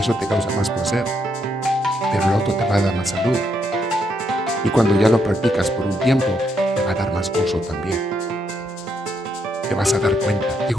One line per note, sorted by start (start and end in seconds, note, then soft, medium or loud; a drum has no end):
0.00 0.54 F3 medium
0.00 0.86 F4 medium
0.00 1.10 C5 medium
0.00 0.31 F5 medium
0.00 shaker soft
0.10 0.86 C4 medium
0.10 shaker soft
0.21 shaker medium
0.30 0.93 B4 medium
0.30 0.66 E5 medium
0.40 shaker soft
0.49 1.05 C3 medium
0.49 shaker medium
0.68 2.36 D4 medium
0.77 shaker soft
0.87 1.62 C4 medium
1.06 1.42 C3 medium
1.06 shaker medium
1.24 2.56 A4 medium
1.35 shaker soft
1.43 2.82 C3 medium
1.62 3.42 C4 medium
1.62 1.82 G5 loud
1.62 shaker medium
1.82 2.03 B5 loud
1.82 shaker soft
1.92 shaker medium
2.01 2.38 G3 medium
2.01 2.22 A5 loud
2.01 shaker soft
2.10 shaker soft
2.20 3.61 G4 medium
2.20 2.56 G5 loud
2.20 shaker medium
2.40 2.82 G3 medium
2.40 shaker soft
2.49 shaker soft
2.58 3.21 F4 medium
2.58 2.95 F5 medium
2.68 shaker soft
2.77 3.33 F3 medium
2.77 shaker medium
2.86 3.73 A5 medium
2.95 3.88 G5 medium
3.05 3.49 F5 medium
3.05 shaker soft
3.15 3.40 E5 medium
3.15 3.75 E5 medium
3.24 3.53 D5 medium
3.34 3.72 F3 medium
3.34 3.63 C5 medium
3.34 shaker medium
3.43 3.79 E5 medium
3.53 4.64 D5 medium
3.63 3.98 C5 medium
3.63 shaker soft
3.72 5.10 F3 medium
3.72 3.91 B4 medium
3.72 3.90 F5 medium
3.82 4.01 A4 medium
3.82 shaker soft
3.91 4.28 B4 medium
3.91 4.27 A5 loud
3.91 shaker medium
4.01 4.19 A4 medium
4.01 shaker soft
4.10 4.47 G4 medium
4.19 4.37 A4 medium
4.19 shaker medium
4.29 4.66 C4 medium
4.29 4.72 B4 medium
4.29 4.49 G5 medium
4.29 shaker soft
4.38 5.70 A4 medium
4.47 4.66 G4 medium
4.47 5.01 F5 medium
4.47 shaker medium
4.57 4.75 F4 medium
4.66 5.81 C4 medium
4.66 6.08 G4 medium
4.75 6.27 F4 medium
4.75 shaker medium
4.85 6.42 E4 medium
4.85 5.06 G4 medium
4.95 5.42 D4 medium
5.05 5.61 C3 medium
5.05 5.41 A4 medium
5.05 shaker medium
5.34 shaker soft
5.43 7.11 D4 medium
5.43 5.63 B4 medium
5.62 5.99 C3 medium
5.62 6.02 C5 medium
5.62 shaker medium
5.81 7.61 C4 medium
5.91 shaker soft
6.00 7.39 C3 medium
6.00 6.21 E5 medium
6.19 7.60 G4 medium
6.19 6.29 C5 loud
6.19 shaker medium
6.39 6.59 C5 medium
6.39 shaker soft
6.48 shaker soft
6.57 6.94 G3 medium
6.57 6.77 D5 medium
6.57 shaker soft
6.67 shaker soft
6.76 7.40 E4 medium
6.76 7.30 C5 loud
6.76 shaker medium
6.95 7.39 G3 medium
6.95 shaker soft
7.15 8.47 A4 medium
7.25 shaker soft
7.34 7.90 F3 medium
7.34 8.83 A4 medium
7.34 shaker medium
7.63 shaker soft
7.73 9.14 G4 medium
7.92 8.29 F3 medium
7.92 shaker medium
8.11 9.63 F4 medium
8.20 shaker soft
8.30 9.69 F3 medium
8.49 9.68 C5 medium
8.49 shaker medium
8.68 shaker soft
8.77 shaker medium
8.87 9.25 C4 medium
8.87 shaker soft
8.96 shaker soft
9.06 10.38 A4 medium
9.06 shaker medium
9.16 shaker soft
9.25 10.40 C4 medium
9.25 shaker soft
9.34 shaker medium
9.44 10.55 D5 medium
9.54 shaker soft
9.63 10.20 C3 medium
9.63 shaker medium
9.86 10.02 G4 medium
9.92 shaker soft
10.02 10.70 D4 medium
10.02 10.23 G4 medium
10.21 10.58 C3 medium
10.21 10.41 C5 medium
10.21 shaker medium
10.41 10.70 C4 medium
10.41 10.61 C5 medium
10.50 shaker soft
10.59 10.70 C3 medium
10.59 10.70 D5 medium